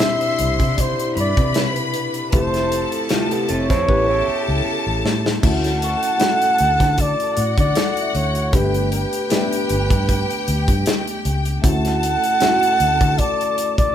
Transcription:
Already playing: B2 D3 D4 E4 G4 C5 E5 C6
0.00 C4 D4 E4 G4, snare
0.21 closed hi-hat
0.39 C2, closed hi-hat
0.60 C3, kick, closed hi-hat
0.77 D5, kick, closed hi-hat
0.81 C5
0.99 closed hi-hat
1.16 G2 B4 B5, closed hi-hat
1.20 D5
1.37 C3, kick, closed hi-hat
1.54 snare, closed hi-hat
1.76 closed hi-hat
1.94 closed hi-hat
2.14 closed hi-hat
2.32 F1 F3 A3 C4 E4 G4 A4 C5 A5, kick, closed hi-hat
2.54 snare, closed hi-hat
2.72 closed hi-hat
2.92 closed hi-hat
3.09 C3 A3 E4 F4 G4, snare, closed hi-hat
3.31 B3 G4, closed hi-hat
3.49 F1 C4 A4 C#5, closed hi-hat
3.70 F2 E4 C5, kick, snare, closed hi-hat
3.86 A1 C#3 B3 C#4 E4 G4 A4 B4 A5, kick
4.09 E4 C#5
4.28 muted fingered electric bass stroke
4.48 C#2
4.66 muted fingered electric bass stroke
4.87 A1
5.05 A2, snare
5.26 snare
5.41 D2 A3 C#4 E4 F#4 A4 F#5 A5, kick, crash
5.64 snare, closed hi-hat
5.82 C#6, closed hi-hat
6.03 closed hi-hat
6.18 A3 C#4 E4 F#4, snare, closed hi-hat
6.42 closed hi-hat
6.58 D2, closed hi-hat
6.80 D3, kick, snare, closed hi-hat
6.98 D5, kick, closed hi-hat
7.20 closed hi-hat
7.37 A2 F#4 F#5, closed hi-hat
7.58 D3 D5, kick, closed hi-hat
7.75 A4, snare, closed hi-hat
7.97 closed hi-hat
8.02 E5
8.15 D2 C#5, closed hi-hat
8.24 F#6
8.35 closed hi-hat
8.52 G1 A3 B3 D4 G4 B4 G5, kick, closed hi-hat
8.74 closed hi-hat
8.92 B4, closed hi-hat
9.13 closed hi-hat
9.30 A3 B3 D4 G4, snare, closed hi-hat
9.53 closed hi-hat
9.69 G1 D4, closed hi-hat
9.90 G2, kick, closed hi-hat
10.09 kick, closed hi-hat
10.30 closed hi-hat
10.48 D2, closed hi-hat
10.68 G2, kick, closed hi-hat
10.86 snare, closed hi-hat
11.07 closed hi-hat
11.25 C#2, closed hi-hat
11.45 closed hi-hat
11.62 D2 A3 C#4 E4 F#4 A4 F#5 A5, kick, closed hi-hat
11.85 snare, closed hi-hat
12.03 closed hi-hat
12.24 closed hi-hat
12.40 A3 C#4 E4 F#4, snare, closed hi-hat
12.63 closed hi-hat
12.80 D2, closed hi-hat
13.01 D3, kick, closed hi-hat
13.18 D5, kick, closed hi-hat
13.41 closed hi-hat
13.58 closed hi-hat
13.78 D5, kick, closed hi-hat

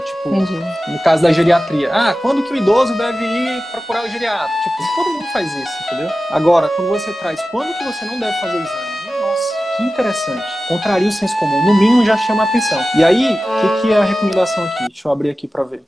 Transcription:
Already playing: C#5
0.39 D#5
0.63 E5
0.83 F#5
1.26 E5
1.48 D#5
1.70 C#5
2.14 B4
2.58 D#5
3.02 E5
3.47 F#5
3.92 G#5
4.36 A5
4.80 B5
5.23 G#5
5.66 F#5
5.87 E5
6.08 D#5
6.51 C#5
6.94 D#5
7.38 E5
7.60 F#5
7.81 G#5
8.23 F#5
8.46 E5
8.67 D#5
9.10 C#5
9.53 E5
9.96 D#5
10.39 F#5
10.82 G#5
11.25 A5
11.69 B5
12.12 A5
12.56 G#5
12.78 F#5
13.23 E5
13.45 A3 C#5
13.89 D#5
14.33 E5
14.76 F#5

